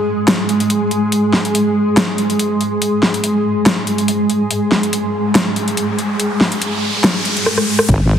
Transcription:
Already playing: G#3
0.28 snare, closed hi-hat
0.49 closed hi-hat
0.60 closed hi-hat
0.70 closed hi-hat
0.91 closed hi-hat
1.12 closed hi-hat
1.33 snare
1.45 closed hi-hat
1.55 closed hi-hat
1.97 snare, closed hi-hat
2.18 closed hi-hat
2.30 closed hi-hat
2.39 closed hi-hat
2.61 closed hi-hat
2.82 closed hi-hat
3.03 snare
3.14 closed hi-hat
3.24 closed hi-hat
3.66 snare, closed hi-hat
3.87 closed hi-hat
3.98 closed hi-hat
4.08 closed hi-hat
4.30 closed hi-hat
4.50 closed hi-hat, riser
4.72 snare
4.83 closed hi-hat
4.93 closed hi-hat
5.35 snare, closed hi-hat
5.56 closed hi-hat
5.68 closed hi-hat
5.77 closed hi-hat
5.99 closed hi-hat
6.20 closed hi-hat
6.41 snare
6.52 closed hi-hat
6.62 closed hi-hat
7.04 snare, closed hi-hat
7.25 closed hi-hat
7.37 closed hi-hat
7.46 cross-stick
7.58 cross-stick
7.79 cross-stick
7.89 G#1 G#3, kick, closed hi-hat

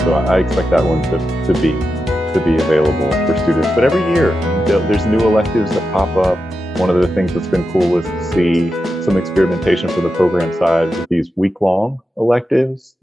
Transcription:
Already playing: F#3 A3 B3 D#4 F#4 D#5
0.00 B1 B2 A4, shaker
0.26 B3, shaker
0.51 F#4, snare, shaker
0.77 B1 A4, shaker
1.03 F#3, kick, shaker
1.18 snare
1.29 F#4, shaker
1.44 shaker
1.55 A4, snare, shaker
1.81 D#2 F#4, shaker
1.96 shaker
2.07 E2 G#3 B3 F#4 G#4 B4, kick, shaker
2.33 B3, shaker
2.48 D#2
2.58 D#4 C#5, snare, shaker
2.85 E2 G#4, kick, shaker
3.00 shaker
3.11 E2 G#3 D#5, kick, shaker
3.26 snare
3.37 D#4, kick, shaker
3.51 shaker
3.63 G#4 E5, snare, shaker
3.89 D#4 C#5, shaker
4.15 E2 E3 G#4, shaker
4.42 B3 B4, shaker
4.66 D#4, snare, shaker
4.94 E2 G#4, kick, shaker
5.19 G#3, kick, shaker
5.44 D#4, kick, shaker
5.71 G#4, snare, shaker
5.97 D#2 D#4, shaker
6.24 E2 E3, kick, shaker
6.50 D#4, shaker
6.75 B3, snare, shaker
7.02 E2 D#4, kick, shaker
7.28 G#3, kick, shaker
7.42 snare
7.53 E2 G#4, kick, shaker
7.69 shaker
7.80 D#4, snare, shaker
8.05 D#2 B3 A4, shaker
8.31 E3 G#4, kick, shaker
8.59 E4, shaker
8.72 B4, shaker
8.84 B3, snare, shaker
9.10 G#4 C#5, kick, shaker
9.25 shaker
9.36 G#3 B4, kick, shaker
9.50 snare
9.62 E4, kick, shaker
9.88 G#4 C#5, snare, shaker
10.14 E4 B4, shaker
10.40 E3 G#4, shaker
10.67 E4 B4, shaker
10.92 B3 B4, snare, shaker

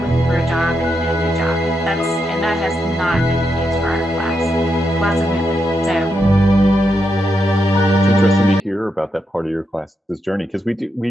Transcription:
0.05 E1 E2 G#4 B4 E5 B6 C7
0.83 F#6
2.00 D#6
3.13 E1 E2 G#4 B4 E5 F#6
4.30 D#7
6.21 G1 G2 G4 D5 G6 A6
6.98 A#4
7.75 A#5 F#6 A#6

